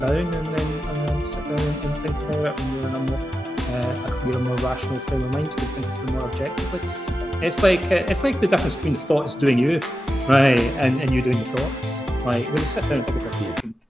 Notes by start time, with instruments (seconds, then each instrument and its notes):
Already playing: string machine A4 D5 F5 D6
0.08 analog synth bass D2, analog polysynth A3 D4 F4 A4, analog synth lead A4, kick, closed hi-hat
0.20 closed hi-hat
0.33 analog synth bass D1, closed hi-hat
0.45 analog polysynth A3 D4 F4 A4, analog synth lead A4, closed hi-hat
0.58 analog synth bass D2, kick, snare, closed hi-hat
0.70 closed hi-hat
0.83 analog synth bass D1, analog polysynth A3 D4 F4 A4, analog synth lead F4, closed hi-hat
0.95 closed hi-hat
1.08 analog synth bass D2, analog synth lead F4, kick, closed hi-hat
1.20 analog polysynth A3 D4 F4 A4, closed hi-hat
1.33 analog synth bass D1, closed hi-hat
1.45 analog polysynth A3 D4 F4 A4, analog synth lead D4, closed hi-hat
1.58 analog synth bass D2, kick, snare, closed hi-hat
1.70 closed hi-hat
1.83 analog synth bass D1, analog polysynth A3 D4 F4 A4, analog synth lead D4, closed hi-hat
1.95 closed hi-hat
2.08 analog synth bass G1, analog polysynth B3 D4 G4 B4, analog synth lead G4, string machine B4 G5, kick, closed hi-hat
2.20 closed hi-hat
2.33 analog synth bass G2, closed hi-hat
2.45 analog polysynth B3 D4 G4 B4, analog synth lead G4, closed hi-hat
2.58 analog synth bass G1, kick, snare, closed hi-hat
2.70 closed hi-hat
2.83 analog synth bass G2, analog polysynth B3 D4 G4 B4, analog synth lead E4, closed hi-hat
2.95 closed hi-hat
3.08 analog synth bass G1, analog synth lead E4, kick, closed hi-hat
3.20 analog polysynth B3 D4 G4 B4, closed hi-hat
3.33 analog synth bass G2, closed hi-hat
3.45 analog synth lead E4, closed hi-hat
3.58 analog synth bass G1, analog polysynth B3 D4 G4 B4, kick, snare, closed hi-hat
3.70 closed hi-hat
3.83 analog synth bass G2, analog polysynth B3 D4 G4 B4, analog synth lead E4, closed hi-hat
3.95 closed hi-hat
4.08 analog synth bass G1, analog polysynth B3 D4 G4 B4, analog synth lead B4, kick, closed hi-hat
4.20 closed hi-hat
4.33 analog synth bass G2, closed hi-hat
4.45 analog polysynth B3 D4 G4 B4, analog synth lead B4, closed hi-hat
4.58 analog synth bass G1, kick, snare, closed hi-hat
4.70 closed hi-hat
4.83 analog synth bass G2, analog polysynth B3 D4 G4 B4, analog synth lead G4, closed hi-hat
4.95 closed hi-hat
5.08 analog synth bass G1, analog synth lead G4, kick, closed hi-hat
5.20 analog polysynth B3 D4 G4 B4, closed hi-hat
5.33 analog synth bass G2, closed hi-hat
5.45 analog synth lead G4, closed hi-hat
5.58 analog synth bass G1, analog polysynth B3 D4 G4 B4, kick, snare, closed hi-hat
5.70 closed hi-hat
5.83 analog synth bass G2, analog polysynth B3 D4 G4 B4, analog synth lead G4, closed hi-hat
5.95 closed hi-hat
6.08 analog synth bass F1, analog polysynth C4 F4 G4 A4, analog synth lead A4, string machine A4 F5 G5 C6, kick, closed hi-hat
6.20 closed hi-hat
6.33 analog synth bass F2, closed hi-hat
6.45 analog polysynth C4 F4 G4 A4, analog synth lead A4, closed hi-hat
6.58 analog synth bass F1, kick, snare, closed hi-hat
6.70 closed hi-hat
6.83 analog synth bass F2, analog polysynth C4 F4 G4 A4, analog synth lead F4, closed hi-hat
6.95 closed hi-hat
7.08 analog synth bass F1, analog synth lead F4, kick, closed hi-hat
7.20 analog polysynth C4 F4 G4 A4, closed hi-hat
7.33 analog synth bass F2, closed hi-hat
7.45 analog synth lead F4, closed hi-hat
7.58 analog synth bass F1, analog polysynth C4 F4 A4, kick, snare, closed hi-hat
7.70 closed hi-hat
7.83 analog synth bass F2, analog polysynth C4 F4 G4 A4, analog synth lead F4, closed hi-hat
7.95 closed hi-hat
8.08 analog synth bass F1, analog polysynth C4 F4 G4 A4, analog synth lead G4, string machine D6, kick, closed hi-hat
8.20 closed hi-hat
8.33 analog synth bass F2, closed hi-hat
8.45 analog polysynth C4 F4 G4 A4, analog synth lead G4, closed hi-hat
8.58 analog synth bass F1, kick, snare, closed hi-hat
8.70 closed hi-hat
8.83 analog synth bass F2, analog polysynth C4 G4 A4, analog synth lead E4, closed hi-hat
8.95 closed hi-hat
9.08 analog synth lead E4, swell
9.45 analog synth lead F4
9.83 analog synth lead G4, clap
10.08 analog synth bass A1, analog polysynth A3 C4 E4 A4, analog synth lead E4, string machine A4 C5 E5 C6, kick, closed hi-hat, crash, cabasa
10.20 closed hi-hat, cabasa
10.33 analog synth bass A2, open hi-hat, cabasa
10.45 analog polysynth A3 C4 E4 A4, analog synth lead E4, closed hi-hat, cabasa
10.58 analog synth bass A1, kick, snare, clap, closed hi-hat, cabasa
10.70 closed hi-hat, cabasa
10.83 analog synth bass A2, analog polysynth A3 C4 E4 A4, analog synth lead C4, open hi-hat, cabasa
10.95 closed hi-hat, cabasa
11.08 analog synth bass A1, analog synth lead C4, kick, closed hi-hat, cabasa
11.20 analog polysynth A3 C4 E4 A4, closed hi-hat, cabasa
11.33 analog synth bass A2, open hi-hat, cabasa
11.45 analog synth lead C4, closed hi-hat, cabasa
11.58 analog synth bass A1, analog polysynth A3 C4 E4, kick, snare, clap, closed hi-hat, cabasa
11.70 closed hi-hat
11.83 analog synth bass A2, analog polysynth A3 C4 E4 A4, analog synth lead C4, open hi-hat, cabasa
11.95 closed hi-hat, cabasa
12.08 analog synth bass A1, analog polysynth A3 C4 E4 A4, analog synth lead G4, kick, closed hi-hat, cabasa
12.20 closed hi-hat, cabasa
12.33 analog synth bass A2, open hi-hat, cabasa
12.45 analog polysynth A3 C4 E4 A4, analog synth lead G4, closed hi-hat, cabasa
12.58 analog synth bass A1, kick, snare, clap, closed hi-hat, cabasa
12.70 closed hi-hat, cabasa
12.83 analog synth bass A2, analog polysynth A3 C4 E4 A4, analog synth lead E4, open hi-hat, cabasa
12.95 closed hi-hat, cabasa
13.08 analog synth bass A1, analog synth lead E4, kick, closed hi-hat, cabasa
13.20 analog polysynth A3 C4 E4 A4, closed hi-hat, cabasa
13.33 analog synth bass A2, open hi-hat, cabasa
13.45 analog synth lead E4, closed hi-hat, cabasa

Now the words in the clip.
down and then uh, sit down and, and, think about it when you're in a more uh, a clearer, more rational frame of mind. You can think it through more objectively. It's like uh, it's like the difference between the thoughts doing you, right, and, and you doing the thoughts. Like when you sit down and think about it, yeah. you can